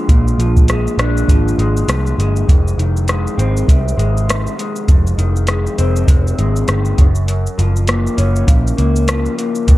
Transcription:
Already playing: clean electric guitar F3 G#3 D4
0.09 picked electric bass A#1, clean electric guitar A#2, kick, closed hi-hat, shaker
0.28 shaker
0.38 picked electric bass A#1, clean electric guitar F3, closed hi-hat, shaker
0.57 kick, shaker
0.68 clean electric guitar G#3, cross-stick, closed hi-hat, shaker
0.87 shaker
0.98 picked electric bass A#1, clean electric guitar D4, cross-stick, closed hi-hat, shaker
1.17 shaker
1.28 picked electric bass G#1, clean electric guitar F3, kick, closed hi-hat, shaker
1.48 shaker
1.58 picked electric bass G#1, clean electric guitar G#3, closed hi-hat, shaker
1.77 shaker
1.88 picked electric bass C2, clean electric guitar F3, cross-stick, closed hi-hat, shaker
2.07 shaker
2.18 picked electric bass G1, clean electric guitar G#3, closed hi-hat, shaker
2.36 shaker
2.48 picked electric bass F1, clean electric guitar F2, kick, closed hi-hat, shaker
2.68 shaker
2.78 picked electric bass F1, clean electric guitar D#3, closed hi-hat, shaker
2.97 shaker
3.08 clean electric guitar G#3, cross-stick, closed hi-hat, shaker
3.27 shaker
3.38 picked electric bass G#1, clean electric guitar C4, closed hi-hat, shaker
3.57 shaker
3.68 picked electric bass C2, clean electric guitar C3, kick, closed hi-hat, shaker
3.88 shaker
3.97 picked electric bass G#1, clean electric guitar G#3, closed hi-hat, shaker
4.17 shaker
4.28 clean electric guitar D#3, cross-stick, closed hi-hat, shaker
4.47 shaker
4.58 clean electric guitar G#3, closed hi-hat, shaker
4.76 shaker
4.88 picked electric bass F1, clean electric guitar F2, kick, closed hi-hat, shaker
5.07 shaker
5.18 picked electric bass F1, clean electric guitar D#3, closed hi-hat, shaker
5.36 shaker
5.47 clean electric guitar G#3, cross-stick, closed hi-hat, shaker
5.67 shaker
5.78 picked electric bass F1, clean electric guitar C4, closed hi-hat, shaker
5.96 shaker
6.08 picked electric bass F1, clean electric guitar C3, kick, closed hi-hat, shaker
6.27 shaker
6.39 picked electric bass G#1, clean electric guitar G#3, closed hi-hat, shaker
6.56 shaker
6.68 picked electric bass G1, clean electric guitar D#3, cross-stick, closed hi-hat, shaker
6.85 shaker
6.98 picked electric bass F#1, clean electric guitar F#2, kick, closed hi-hat, shaker
7.15 shaker
7.28 clean electric guitar F#2, closed hi-hat, shaker
7.46 shaker
7.58 picked electric bass F#1, clean electric guitar F3, closed hi-hat, shaker
7.76 shaker
7.87 clean electric guitar A#3, cross-stick, closed hi-hat, shaker
8.07 shaker
8.17 picked electric bass F#1, clean electric guitar C#4, closed hi-hat, shaker
8.36 shaker
8.47 picked electric bass A#1, clean electric guitar C#3, kick, closed hi-hat, shaker
8.67 shaker
8.77 picked electric bass C#2, clean electric guitar A#3, closed hi-hat, shaker
8.96 shaker
9.08 clean electric guitar F3, cross-stick, closed hi-hat, shaker
9.26 shaker
9.38 clean electric guitar A#3, closed hi-hat, shaker
9.55 shaker
9.67 picked electric bass F1, clean electric guitar F2, kick, closed hi-hat, shaker

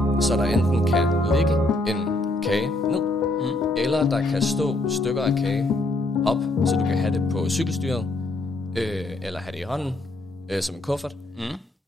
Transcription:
Already playing: fretless electric bass C#2, grand piano C#3 G#3, tonewheel organ C#3 F3 G#3 F4 G#4
0.18 grand piano F4
0.56 fretless electric bass F2, grand piano G#3
0.93 grand piano F4 F5
1.30 fretless electric bass D#2, grand piano G#4 C#5
1.69 grand piano G#3
2.07 grand piano D#4
2.45 grand piano B4
2.83 grand piano D#4
3.22 grand piano B4
3.61 grand piano D#4
4.01 grand piano C#3
4.42 grand piano G#3
4.84 grand piano F#4
5.26 grand piano C#3
5.70 grand piano G#3
6.15 grand piano C#4
6.57 grand piano F#2 C#3
6.61 grand piano G#3 C#4 A#4
6.67 grand piano F#5

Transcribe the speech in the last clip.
så der enten kan ligge en kage ned, mm. eller der kan stå stykker af kage op, så du kan have det på cykelstyret, øh, eller have det i hånden, øh, som en kuffert. Mm.